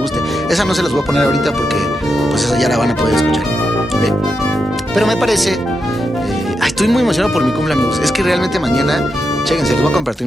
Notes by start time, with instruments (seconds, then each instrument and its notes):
0.09 tuba D#2, trombone section A#3, trumpet section D5, woodwind section D5, piccolo D6, concert bass drum, snare
0.27 french horn section G#3 C4 F4
0.42 french horn section G#3 C4 F4, snare
0.58 tuba D#2, trombone section G#3, woodwind section C5, trumpet section C5, piccolo C6, concert bass drum, snare
0.74 french horn section G#3 C4 F4
0.90 french horn section G#3 C4 F4
1.05 tuba D2, trombone section A#3, trumpet section F5, woodwind section F5, piccolo F6, concert bass drum, snare, crash
1.22 french horn section G#3 A#3 F4, snare
1.38 french horn section G#3 A#3 F4, snare
1.53 tuba D2, trumpet section D5, woodwind section D5, piccolo D6, concert bass drum, snare
1.69 french horn section G#3 A#3 F4
1.85 french horn section G#3 A#3 F4, snare
2.00 tuba D2, trombone section D4, woodwind section A#4, trumpet section A#4, piccolo A#5, concert bass drum, snare
2.17 french horn section G#3 A#3 F4
2.32 french horn section G#3 A#3 F4, snare
2.49 tuba D2, trombone section F4, concert bass drum, snare
2.64 french horn section G#3 A#3 F4
2.79 french horn section G#3 A#3 F4, trumpet section A#4, woodwind section A#4, piccolo A#5
2.96 tuba D#2, trombone section D#4, trumpet section C5, woodwind section C5, piccolo C6, concert bass drum, snare, crash
3.11 french horn section G3 A#3 G4, trumpet section A#4, woodwind section A#4, piccolo A#5, snare
3.28 french horn section G3 A#3 G4, snare
3.43 tuba A#1, trombone section A#3, trumpet section D#5, woodwind section D#5, piccolo D#6, concert bass drum, snare
3.59 french horn section G3 A#3 G4
3.74 french horn section G3 A#3 G4, snare
3.91 tuba G#1, trombone section C4, woodwind section D5, trumpet section D5, piccolo D6, concert bass drum, snare
4.06 french horn section G#3 C4 F4
4.22 french horn section G#3 C4 F4, trumpet section C5, woodwind section C5, piccolo C6, snare
4.38 tuba G#1, trumpet section D5, woodwind section D5, piccolo D6, concert bass drum, snare
4.54 french horn section G#3 C4 F4
4.71 french horn section G#3 C4 F4, woodwind section C5, trumpet section C5, piccolo C6
4.86 tuba A#1, trombone section F4, trumpet section A#4, woodwind section A#4, piccolo A#5, concert bass drum, snare, crash
5.03 french horn section F3 A#3 D#4, snare
5.18 french horn section F3 A#3 D#4, snare
5.34 tuba F2, euphonium G3, concert bass drum, snare
5.50 euphonium F3, french horn section F3 A#3 D#4
5.65 french horn section F3 A#3 D#4, trumpet section G4, woodwind section G4, piccolo G5, snare
5.80 tuba A#1, euphonium C4, trumpet section G#4, woodwind section G#4, piccolo G#5, concert bass drum, snare
5.97 french horn section F3 A#3 D4, woodwind section G4, trumpet section G4, piccolo G5
6.13 french horn section F3 A#3 D4, woodwind section F4, trumpet section F4, piccolo F5
6.28 tuba F2, euphonium A#3, woodwind section G4, trumpet section G4, piccolo G5, concert bass drum, snare
6.44 french horn section F3 A#3 D4, woodwind section G#4, trumpet section G#4, piccolo G#5
6.60 french horn section F3 A#3 D4, trumpet section A#4, woodwind section A#4, piccolo A#5
6.76 tuba D#2, trombone section D#4, trumpet section C5, woodwind section C5, piccolo C6, concert bass drum, snare, crash
6.92 french horn section G3 A#3 D#4, trumpet section A#4, woodwind section A#4, piccolo A#5, snare
7.08 french horn section G3 A#3 D#4, snare
7.23 tuba A#1, woodwind section D#5, trumpet section D#5, piccolo D#6, concert bass drum, snare
7.39 french horn section G3 A#3 D#4
7.54 french horn section G3 A#3 D#4, snare
7.70 tuba D#2, trombone section C4, trumpet section D5, woodwind section D5, piccolo D6, concert bass drum, snare
7.87 french horn section G#3 C4 F4
8.02 french horn section G#3 C4 F4, snare
8.17 tuba D#2, trumpet section C5, woodwind section C5, piccolo C6, concert bass drum, snare
8.35 french horn section G#3 C4 F4
8.50 french horn section G#3 C4 F4
8.65 tuba D2, trombone section A#3, trumpet section F5, woodwind section F5, piccolo F6, concert bass drum, snare, crash
8.82 french horn section G#3 A#3 F4, snare
8.98 french horn section G#3 A#3 F4, snare
9.12 tuba D2, trombone section D4, woodwind section D5, trumpet section D5, piccolo D6, concert bass drum, snare
9.30 french horn section G#3 A#3 F4
9.46 french horn section G#3 A#3 F4, snare
9.60 tuba D2, trombone section F4, woodwind section A#4, trumpet section A#4, piccolo A#5, concert bass drum, snare
9.77 french horn section G#3 A#3 F4
9.93 french horn section G#3 A#3 F4, snare